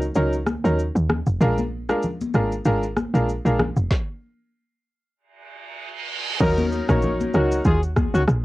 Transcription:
0.00 0.11 C#2 medium
0.00 downlifter medium
0.00 shaker medium
0.15 0.57 C#2 medium
0.15 0.32 F#3 medium
0.15 0.33 C#4 medium
0.15 0.33 D#4 medium
0.15 0.33 A#4 medium
0.15 shaker medium
0.33 shaker medium
0.46 cross-stick medium
0.46 high conga medium
0.46 shaker soft
0.64 0.90 D#2 loud
0.64 0.78 F#3 medium
0.64 0.78 C#4 medium
0.64 0.78 D#4 medium
0.64 0.78 A#4 medium
0.64 shaker medium
0.79 shaker medium
0.95 1.22 D#2 loud
0.95 shaker medium
1.09 cross-stick loud
1.09 high conga medium
1.09 low conga medium
1.26 1.38 F1 medium
1.26 shaker medium
1.40 1.93 A#1 loud
1.40 1.57 G#3 medium
1.40 1.57 D4 medium
1.40 1.58 F4 medium
1.40 1.58 A#4 loud
1.40 low conga medium
1.40 shaker medium
1.58 high conga medium
1.58 shaker medium
1.89 2.03 G#3 medium
1.89 2.03 D4 medium
1.89 2.03 F4 medium
1.89 2.03 A#4 medium
1.89 cross-stick loud
1.89 shaker medium
2.02 low conga medium
2.02 shaker medium
2.21 high conga medium
2.21 shaker medium
2.34 2.61 G#1 medium
2.34 2.51 G#3 medium
2.34 2.51 D4 medium
2.34 2.51 F4 medium
2.34 2.51 A#4 medium
2.34 cross-stick medium
2.34 shaker medium
2.52 shaker medium
2.65 3.06 G#1 medium
2.65 2.82 G#3 medium
2.65 2.82 D4 medium
2.65 2.83 F4 medium
2.65 2.83 A#4 medium
2.65 shaker medium
2.83 shaker medium
2.97 cross-stick medium
2.97 high conga medium
2.97 shaker soft
3.14 3.40 A#1 loud
3.14 3.28 G#3 medium
3.14 3.28 D4 medium
3.14 3.28 F4 medium
3.14 3.28 A#4 medium
3.14 shaker medium
3.29 shaker medium
3.45 3.72 A#1 medium
3.45 3.59 G#3 medium
3.45 3.59 D4 medium
3.45 3.59 F4 medium
3.45 3.59 A#4 medium
3.45 shaker medium
3.59 cross-stick loud
3.59 high conga medium
3.59 low conga medium
3.76 3.88 F1 medium
3.76 shaker medium
3.91 kick loud
3.91 snare medium
5.16 reverse cymbal medium
6.40 6.82 D#2 loud
6.40 6.85 F#3 medium
6.40 6.66 F#3 loud
6.40 6.85 C#4 medium
6.40 6.85 D#4 medium
6.40 6.66 D#4 loud
6.40 6.66 A#4 loud
6.40 6.85 A#4 medium
6.40 kick loud
6.40 crash medium
6.40 low conga medium
6.40 shaker medium
6.58 high conga medium
6.58 shaker medium
6.72 shaker medium
6.89 7.27 A#1 medium
6.89 7.31 F#3 medium
6.89 7.14 A#3 medium
6.89 7.31 C#4 medium
6.89 7.31 D#4 medium
6.89 7.14 F#4 medium
6.89 7.31 A#4 medium
6.89 7.14 C#5 medium
6.89 kick medium
6.89 cross-stick loud
6.89 high conga medium
6.89 shaker loud
7.02 low conga medium
7.02 shaker medium
7.21 high conga medium
7.21 shaker medium
7.34 7.61 C#2 medium
7.34 7.59 D#3 medium
7.34 7.63 F#3 medium
7.34 7.63 C#4 medium
7.34 7.60 C#4 medium
7.34 7.64 D#4 medium
7.34 7.59 F#4 medium
7.34 7.64 A#4 medium
7.34 cross-stick medium
7.34 shaker medium
7.52 shaker loud
7.65 8.06 D#2 medium
7.65 7.79 G#3 medium
7.65 7.79 F4 medium
7.65 7.79 G#4 medium
7.65 kick medium
7.65 shaker medium
7.83 shaker medium
7.96 kick medium
7.96 cross-stick medium
7.96 high conga medium
7.96 shaker soft
8.14 8.26 C#2 medium
8.14 8.22 D#3 medium
8.14 8.22 C#4 medium
8.14 8.22 F#4 medium
8.14 shaker medium
8.28 8.44 A#1 loud
8.28 cross-stick loud
8.28 shaker medium

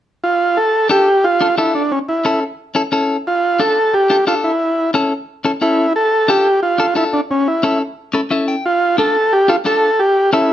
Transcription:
0.24 0.58 F4 medium
0.57 0.88 A4 medium
0.89 1.08 D4 medium
0.89 1.08 F4 medium
0.89 1.25 G4 loud
0.89 1.08 A4 medium
1.24 1.56 F4 medium
1.41 1.47 D4 medium
1.41 1.47 F4 medium
1.41 1.47 A4 medium
1.58 1.81 D4 medium
1.58 1.74 E4 medium
1.58 1.81 F4 medium
1.58 1.82 A4 medium
1.75 1.92 D4 medium
1.92 1.99 C#4 medium
2.09 2.40 E4 medium
2.25 2.43 C#4 medium
2.25 2.43 E4 medium
2.25 2.43 A4 medium
2.75 2.81 C#4 medium
2.75 2.82 E4 medium
2.75 2.82 A4 medium
2.92 3.16 C#4 medium
2.92 3.16 E4 medium
2.92 3.16 A4 loud
3.27 3.61 F4 medium
3.60 3.77 D4 medium
3.60 3.78 F4 medium
3.60 3.95 A4 loud
3.60 3.78 A4 medium
3.94 4.25 G4 medium
4.10 4.16 D4 medium
4.10 4.16 F4 medium
4.10 4.17 A4 medium
4.27 4.51 D4 medium
4.27 4.35 F4 medium
4.27 4.51 F4 medium
4.27 4.51 A4 medium
4.44 4.91 E4 medium
4.94 5.12 C#4 medium
4.94 5.12 E4 medium
4.94 5.12 A4 medium
5.45 5.51 C#4 medium
5.45 5.51 E4 medium
5.45 5.51 A4 medium
5.61 5.85 C#4 medium
5.61 5.93 E4 medium
5.61 5.85 E4 medium
5.61 5.86 A4 medium
5.96 6.30 A4 loud
6.28 6.46 D4 medium
6.28 6.47 F4 medium
6.28 6.60 G4 medium
6.28 6.47 A4 medium
6.63 6.94 F4 medium
6.78 6.85 D4 medium
6.78 6.85 F4 soft
6.78 6.86 A4 medium
6.95 7.19 D4 medium
6.95 7.04 E4 medium
6.95 7.20 F4 medium
6.95 7.20 A4 medium
7.13 7.21 D4 medium
7.31 7.48 C#4 medium
7.48 7.79 E4 medium
7.63 7.81 C#4 medium
7.63 7.81 E4 medium
7.63 7.82 A4 medium
8.14 8.20 C#4 medium
8.14 8.20 E4 medium
8.14 8.20 A4 medium
8.30 8.54 C#4 medium
8.30 8.55 E4 medium
8.30 8.55 A4 medium
8.30 8.47 E5 medium
8.48 8.64 G5 medium
8.66 8.97 F4 medium
8.98 9.16 D4 medium
8.98 9.16 F4 medium
8.98 9.33 A4 loud
8.98 9.16 A4 medium
9.33 9.50 G4 loud
9.48 9.54 D4 medium
9.48 9.55 F4 medium
9.48 9.57 F4 medium
9.48 9.55 A4 medium
9.65 9.89 D4 medium
9.65 9.89 F4 medium
9.65 9.90 A4 medium
9.65 10.01 A4 loud
9.99 10.31 G4 medium
10.33 10.51 C#4 medium
10.33 10.52 E4 medium
10.33 10.51 E4 medium
10.33 10.51 A4 medium

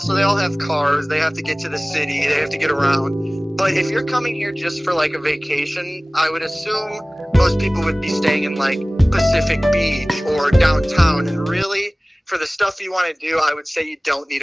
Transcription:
0.03 2.74 A2 medium
0.03 2.75 E3 medium
0.08 2.76 C#4 medium
0.08 1.42 G4 medium
0.12 0.18 A#4 medium
0.19 1.47 B4 medium
1.44 1.72 E5 soft
1.44 1.71 A5 medium
1.73 1.89 C#5 medium
1.73 1.89 G5 medium
1.90 2.17 C#5 medium
1.90 2.17 F#5 medium
2.18 2.34 B4 medium
2.18 2.34 E5 medium
2.35 2.63 G4 soft
2.35 2.62 C#5 medium
2.64 3.07 E4 medium
2.64 3.07 A4 medium
2.78 3.70 A2 medium
2.78 3.71 E3 medium
2.78 3.71 C#4 medium
2.78 3.71 F#4 medium
2.78 3.72 G4 medium
2.83 3.72 B4 medium
3.67 7.29 D3 medium
3.67 7.30 D4 medium
3.72 7.31 E4 medium
3.72 7.32 G4 medium
3.76 6.42 C5 medium
6.45 6.72 B4 medium
6.45 6.72 E5 medium
6.74 6.89 D5 medium
6.74 6.89 G5 medium
6.90 7.17 E5 medium
6.90 7.17 A5 medium
7.19 7.36 B4 soft
7.19 7.62 E5 medium
7.33 7.96 G1 loud
7.33 7.77 G3 medium
7.33 10.95 G3 medium
7.33 7.77 D4 medium
7.33 10.95 F#4 medium
7.33 7.78 F#4 medium
7.33 10.95 A4 medium
7.33 7.78 A4 medium
7.33 9.13 B4 medium
7.33 10.95 D5 medium
7.33 kick loud
7.33 closed hi-hat medium
7.38 7.79 B4 medium
7.64 closed hi-hat soft
7.82 closed hi-hat medium
8.08 9.15 G3 medium
8.08 9.15 D4 medium
8.08 9.16 F#4 medium
8.08 9.16 A4 medium
8.08 closed hi-hat soft
8.12 9.17 B4 medium
8.26 cross-stick loud
8.26 closed hi-hat medium
8.56 closed hi-hat soft
8.72 closed hi-hat medium
9.00 10.03 F#1 medium
9.00 kick loud
9.00 closed hi-hat soft
9.18 9.64 E5 loud
9.18 closed hi-hat medium
9.47 closed hi-hat soft
9.63 10.49 D5 loud
9.63 closed hi-hat medium
9.92 closed hi-hat soft
10.10 cross-stick loud
10.10 closed hi-hat medium
10.38 closed hi-hat soft
10.51 10.77 F#1 loud
10.51 10.85 G3 medium
10.51 10.85 D4 medium
10.51 10.86 F#4 medium
10.51 10.86 A4 medium
10.51 11.63 C5 medium
10.51 kick loud
10.51 closed hi-hat medium
10.56 10.87 D5 medium
10.84 closed hi-hat medium
10.97 11.63 A#1 loud
10.97 11.40 A#2 medium
10.97 11.41 F3 medium
10.97 11.63 A3 medium
10.97 11.63 A#3 medium
10.97 11.63 D4 medium
10.97 11.41 D4 medium
10.97 11.42 E4 medium
10.97 11.42 A4 medium
10.97 kick loud
10.97 closed hi-hat medium
11.01 11.43 C5 medium
11.28 closed hi-hat soft
11.46 closed hi-hat medium

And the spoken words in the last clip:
So they all have cars. They have to get to the city. They have to get around. But if you're coming here just for like a vacation, I would assume most people would be staying in like Pacific Beach or downtown. And really, for the stuff you want to do, I would say you don't need